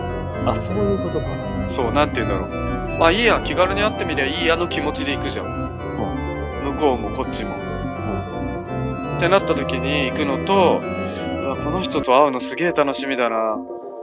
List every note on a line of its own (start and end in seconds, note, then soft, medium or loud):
0.00 0.20 F#1 medium
0.00 0.20 F#2 medium
0.00 0.20 F#4 medium
0.00 0.20 B4 medium
0.34 0.56 A1 medium
0.34 0.56 A2 medium
0.34 0.57 E4 medium
0.34 0.57 C5 medium
0.70 0.93 B1 medium
0.70 0.93 B2 medium
0.70 0.93 D#4 medium
0.70 1.33 D#5 medium
1.07 1.29 F#1 medium
1.07 1.29 F#2 medium
1.07 1.23 B3 medium
1.25 1.41 C4 medium
1.43 1.65 G1 medium
1.43 1.65 G2 medium
1.43 1.58 B3 medium
1.43 1.65 E5 loud
1.61 1.76 C4 medium
1.79 2.01 A1 medium
1.79 2.01 A2 medium
1.79 1.94 D4 medium
1.79 2.01 F#5 medium
1.97 2.13 C4 medium
2.15 2.37 B1 medium
2.15 2.37 B2 medium
2.15 2.37 D4 medium
2.15 2.37 E5 loud
2.51 2.73 B1 medium
2.51 2.74 B2 medium
2.51 2.67 E4 medium
2.51 2.73 D5 medium
2.69 2.85 F#4 medium
2.87 3.10 G1 medium
2.87 3.10 G2 medium
2.87 3.10 E4 medium
2.87 3.10 E5 medium
3.23 3.46 A1 medium
3.23 3.46 A2 medium
3.23 3.39 D4 medium
3.23 3.46 F#5 medium
3.42 3.58 C4 medium
3.60 3.83 B1 medium
3.60 3.83 B2 medium
3.60 3.83 D4 medium
3.60 4.23 G5 loud
3.97 4.20 C2 medium
3.97 4.20 C3 medium
3.97 4.13 E4 medium
4.16 4.31 F#4 medium
4.33 4.56 A1 medium
4.33 4.56 A2 medium
4.33 4.56 E4 medium
4.33 4.49 F#5 medium
4.52 4.68 E5 medium
4.70 4.93 G1 medium
4.70 4.93 G2 medium
4.70 4.93 C4 medium
4.70 4.93 G5 medium
5.07 5.30 B1 medium
5.07 5.30 B2 medium
5.07 5.30 D4 medium
5.07 5.30 F#5 medium
5.43 5.66 C2 medium
5.43 5.66 C3 medium
5.43 5.66 E4 medium
5.43 5.66 E5 medium
5.79 6.42 D2 medium
5.79 6.42 D3 medium
5.79 5.95 F#4 medium
5.79 6.02 B4 medium
5.97 6.13 G4 medium
6.16 6.32 A4 medium
6.16 6.38 C5 medium
6.34 6.50 G4 medium
6.52 6.75 B1 medium
6.52 6.74 B2 medium
6.52 6.68 F#4 medium
6.52 7.14 D5 medium
6.70 6.85 E4 medium
6.88 7.10 A1 medium
6.88 7.10 A2 medium
6.88 7.03 D4 medium
7.06 7.21 C4 medium
7.24 7.46 G1 medium
7.24 7.47 G2 medium
7.24 7.39 B3 medium
7.24 8.48 D5 medium
7.42 7.57 D4 medium
7.60 7.82 F#1 medium
7.60 7.82 F#2 medium
7.60 7.82 F#4 medium
7.95 8.18 G1 medium
7.95 8.18 G2 medium
7.95 8.18 E4 medium
8.31 8.54 B1 medium
8.31 8.54 B2 medium
8.31 8.54 D4 medium
8.67 8.90 C2 medium
8.67 8.90 C3 medium
8.67 8.90 A3 medium
8.67 9.29 E5 medium
9.03 9.25 D2 medium
9.03 9.25 D3 medium
9.03 9.25 B3 medium
9.38 10.00 E2 medium
9.38 10.00 E3 medium
9.38 10.00 C4 medium
9.38 9.54 C5 medium
9.57 9.72 D5 medium
9.75 9.90 E5 medium
9.92 10.08 C5 medium
10.10 10.26 G2 medium
10.10 10.26 G3 medium
10.10 10.72 B3 medium
10.10 10.72 D5 medium
10.29 10.44 E2 medium
10.29 10.44 E3 medium
10.46 10.68 G2 medium
10.46 10.68 G3 medium
10.82 11.04 F#2 medium
10.82 11.04 F#3 medium
10.82 11.44 C#4 medium
10.82 11.04 E5 medium
11.18 11.40 E2 medium
11.18 11.40 E3 medium
11.18 11.33 F#5 medium
11.36 11.52 E5 medium
11.55 11.77 B1 medium
11.55 11.78 B2 medium
11.55 11.78 D4 medium
11.55 11.78 D5 medium
11.91 12.03 C#2 medium
11.91 12.03 C#3 medium
11.91 12.03 E4 medium
11.91 12.03 C#5 medium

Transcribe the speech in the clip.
あ、そういうことか。そう、なんていうんだろう。まあいいや、気軽に会ってみりゃいいやの気持ちで行くじゃん。向こうもこっちも。ってなった時に行くのと、うわ、この人と会うのすげえ楽しみだな。